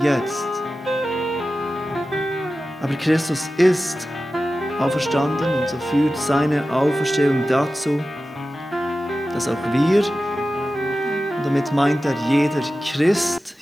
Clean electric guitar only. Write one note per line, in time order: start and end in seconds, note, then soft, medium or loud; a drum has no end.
0.00 0.28 C4 medium
0.13 0.64 G#3 medium
0.29 1.38 F3 medium
0.29 1.38 C4 medium
0.65 1.38 C3 medium
0.65 1.20 G#3 medium
0.85 1.02 G#4 medium
1.02 2.12 F2 medium
1.02 1.12 F4 medium
1.12 2.12 G#4 medium
1.21 1.74 G#3 medium
1.39 2.10 F3 medium
1.39 1.93 C4 medium
1.75 2.10 C3 medium
1.75 2.12 G#3 medium
1.94 2.12 C4 medium
2.14 3.21 D#3 medium
2.14 2.30 D#4 soft
2.31 2.49 D#4 medium
2.50 3.58 A#3 medium
2.50 2.86 D#4 medium
2.86 3.22 A#2 medium
2.86 3.41 D#4 medium
3.05 3.21 G4 medium
3.22 4.32 D#3 medium
3.22 3.59 G4 medium
3.42 3.95 D#4 medium
3.60 4.30 A#3 medium
3.60 4.14 G4 medium
3.96 4.32 A#2 medium
3.96 4.30 D#4 medium
4.15 4.30 G4 medium
4.34 5.40 F2 medium
4.34 4.69 C4 medium
4.52 5.04 G#3 medium
4.69 5.78 F3 medium
4.69 5.23 C4 medium
5.05 5.78 C3 medium
5.05 5.60 G#3 medium
5.24 5.79 C4 medium
5.41 6.51 F2 medium
5.41 6.49 G#4 medium
5.62 6.15 G#3 medium
5.80 6.50 F3 medium
5.80 6.34 C4 medium
6.16 6.50 C3 medium
6.16 6.53 G#3 medium
6.35 6.51 C4 medium
6.51 7.60 D#3 medium
6.51 6.69 D#4 medium
6.70 6.88 D#4 medium
6.88 7.97 A#3 medium
7.24 7.61 A#2 medium
7.24 7.42 D#4 medium
7.43 7.61 D#4 medium
7.61 7.80 D#4 medium
7.61 muted clean electric guitar stroke medium
7.81 7.98 D#4 medium
7.99 8.70 A#3 medium
7.99 8.70 D#4 medium
8.16 8.35 C3 medium
8.36 8.53 C#3 medium
8.54 8.72 D#3 medium
8.71 9.80 F2 medium
8.71 8.88 C4 medium
8.89 9.63 C4 medium
9.09 9.43 G#3 medium
9.26 10.90 F3 medium
9.44 10.18 G#3 medium
9.64 9.81 C4 medium
9.82 10.92 F2 medium
9.82 9.99 C4 medium
10.00 10.92 C4 medium
10.19 10.92 G#3 medium
10.37 10.54 A#2 medium
10.54 10.73 C3 medium
10.74 10.92 C#3 medium
10.93 12.02 D#3 medium
10.93 11.11 D#4 medium
11.12 11.29 D#4 medium
11.30 11.67 D#4 medium
11.47 13.11 A#3 medium
11.68 11.84 D#4 medium
11.85 12.39 D#4 soft
12.03 12.94 D#3 medium
12.03 12.22 G4 medium
12.23 13.12 G4 medium
12.40 13.11 D#4 medium
12.59 12.77 C3 medium
12.95 13.14 D#3 medium
13.14 13.38 F2 medium
13.14 13.31 C4 medium
13.32 13.38 C4 medium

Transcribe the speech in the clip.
jetzt. Aber Christus ist auferstanden und so führt seine Auferstehung dazu, dass auch wir und damit meint er jeder Christ,